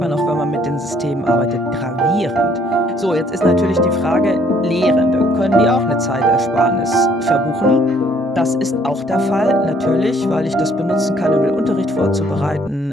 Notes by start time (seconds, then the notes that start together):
Already playing: A#2 D3 F3 D5
0.17 F4 A5
0.35 G5
0.54 A#4 F5
0.91 F4 D#5
1.26 A#2 D5 F5
1.66 D4
1.98 A#4 G5
2.36 D4 F5
2.72 F4 F5
3.10 D4
3.41 F2 A4 D#5
3.76 A3 C5
4.11 D#4 D#5
4.49 A3
4.82 C4 D#5
5.20 A3
5.52 A#2 D5 F5
5.89 D4
6.22 A#4 G5
6.57 D4 F5
6.92 F4 G5
7.27 D4 F5
7.64 C3 D#4 C5
8.00 A#3
8.36 C3
8.73 A#3
9.11 G3 F5
9.29 D#5
9.38 D#5
9.45 A#3 D5 G5
9.83 C3 G4 A#4 D#5
10.21 G3
10.53 D#4 F5
10.89 G3 D#5
11.24 D#4 G4 A#4 D#5
11.64 C3
11.97 G2 G4 A#4
12.01 D4
12.36 D3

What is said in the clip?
man auch, wenn man mit den Systemen arbeitet, gravierend. So, jetzt ist natürlich die Frage, Lehrende, können die auch eine Zeitersparnis verbuchen? Das ist auch der Fall, natürlich, weil ich das benutzen kann, um den Unterricht vorzubereiten.